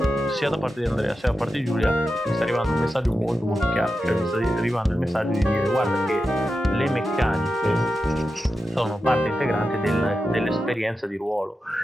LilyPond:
<<
  \new Staff \with { instrumentName = "Flugelhorn" } { \time 9/8 \key ees \mixolydian \tempo 4. = 100 des''4. r2. | f''8 ees''8 des''8 c''8 bes'8 r2 | f''8 ees''8 des''8 c''8 bes'8 r2 | des''8 c''8 bes'8 aes'8 g'8 f'4 g'8 aes'8 |
bes'2.~ bes'8 r4 | c''8 bes'8 aes'8 g'8 f'8 g'8 f'8 ees'8 f'32 g'32 r16 | }
  \new Staff \with { instrumentName = "Alto saxophone" } { \time 9/8 \key ees \mixolydian aes'4. r2. | bes'8 c''8 bes'8 aes'8 g'8 r2 | des''8 c''8 bes'8 aes'8 f'8 r2 | g'8 aes'8 g'8 f'8 ees'8 c'4 ees'8 f'8 |
g'2.~ g'8 r4 | g'8 g'8 ees'8 ees'8 bes8 ees'8 bes8 c'8 des'32 ees'32 r16 | }
  \new Staff \with { instrumentName = "French horn" } { \time 9/8 \key ees \mixolydian r1 des'8~ | des'8 r2. r8 ees'8~ | ees'8 r2. r8 des'8~ | des'8 r2. r8 ees'8~ |
ees'8 r2. r8 ees'8 | ees'1~ ees'8 | }
  \new Staff \with { instrumentName = "Trombone" } { \clef bass \time 9/8 \key ees \mixolydian r1 f8~ | f8 r2. r8 g8~ | g8 r2. r8 f8~ | f8 r2. r8 g8~ |
g8 r2. r8 g8 | g1~ g8 | }
  \new Staff \with { instrumentName = "Tuba" } { \clef bass \time 9/8 \key ees \mixolydian des,4 aes,,4 des,4 aes,,4. | ees,4 bes,,4 ees,4 bes,,4. | bes,,4 f,4 bes,,4 f,4. | c,4 g,4 c,4 g,4. |
ees,4 bes,,4 ees,4 bes,,4. | ees,4 bes,,4 ees,4 bes,,4. | }
  \new DrumStaff \with { instrumentName = "Drums" } \drummode { \time 9/8 bd16 sn16 sn16 sn16 sn8 sn8 <bd sn>16 sn16 sn16 sn16 bd16 sn16 sn8 sn8 | bd8 sn16 sn16 sn16 sn16 sn8 <bd sn>16 sn16 sn8 bd8 sn8. sn16 | bd8 sn16 sn16 sn16 sn16 sn8 <bd sn>16 sn16 sn8 bd8 sn8. sn16 | bd8 sn16 sn16 sn16 sn16 sn8 <bd sn>16 sn16 sn8 bd8 sn8 sn16 sn16 |
bd16 sn16 sn16 sn16 sn16 sn16 sn16 sn16 <bd sn>16 sn16 sn16 sn16 bd16 sn16 sn16 sn16 sn8 | r4 r4 r4 r4. | }
>>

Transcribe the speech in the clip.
sia da parte di Andrea sia da parte di Giulia mi sta arrivando un messaggio molto molto chiaro, cioè mi sta arrivando il messaggio di dire guarda che le meccaniche sono parte integrante della, dell'esperienza di ruolo.